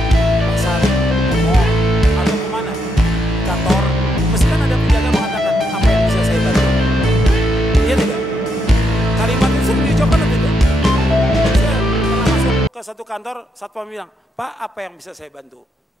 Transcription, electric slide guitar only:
Already playing: G5
0.14 E5
0.41 D5
0.63 C5
0.89 D5
1.11 C5
1.34 A4
1.58 A4
4.90 A5
5.14 G5
5.37 E5
5.60 G5
5.86 E5
6.09 D5
6.35 C5
6.57 D5
6.80 C5
7.04 A4
7.29 A4
10.84 C6
10.98 A5
11.10 E5
11.23 G5
11.35 E5
11.44 C5
11.56 D5
11.69 C5
11.80 G4
11.93 A4
12.02 G4
12.26 E4
12.50 A4

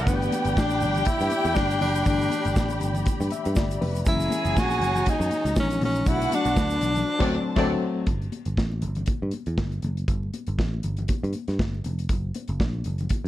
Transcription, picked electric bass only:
0.07 G1
0.45 G1
0.57 A1
0.81 G1
1.07 muted picked electric bass stroke
1.21 G2
1.45 E2
1.57 G1
1.81 F#1
2.06 G1
2.46 G1
2.56 A1
2.82 G1
3.07 muted picked electric bass stroke
3.21 G2
3.46 G2
3.57 G1
3.82 F1
4.07 F#1
4.45 F#1
4.57 A#1
4.81 F#1
5.07 muted picked electric bass stroke
5.20 F#2
5.45 C#2
5.57 A#1
5.81 A#1
6.06 B1
6.46 B1
6.56 D2
6.81 B1
7.20 D2
7.56 D2
8.07 G1
8.46 G1
8.58 A1
8.82 G1
9.08 muted picked electric bass stroke
9.22 G2
9.47 E2
9.58 G1
9.83 F#1
10.08 G1
10.48 G1
10.58 A1
10.84 G1
11.09 muted picked electric bass stroke
11.23 G2
11.48 G2
11.59 G1
11.84 F1
12.10 F#1
12.49 F#1
12.60 A#1
12.86 F#1
13.10 muted picked electric bass stroke
13.24 F#2

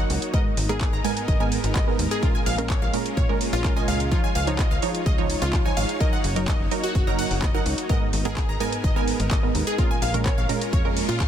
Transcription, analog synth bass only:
0.10 C#2
0.57 G#1
0.93 G#1
1.28 G#1
1.64 G#1
1.99 D#2
2.46 A#1
2.82 A#1
3.17 A#2
3.53 A#1
3.88 C#2
4.35 C#2
4.71 C#2
5.06 C#2
5.42 C#2
5.77 G#1
6.24 F#1
6.60 F#1
6.95 F#1
7.31 F#1
7.66 C#2
8.13 G#1
8.49 G#1
8.84 G#1
9.20 G#1
9.55 D#2
10.02 A#1
10.38 A#1
10.73 F2
11.09 A#2

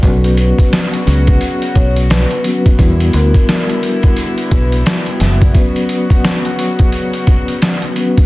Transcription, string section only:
0.03 C#3 F#3 B3 F#4
2.78 D3 G3 E4
5.53 C#3 F#3 F#4

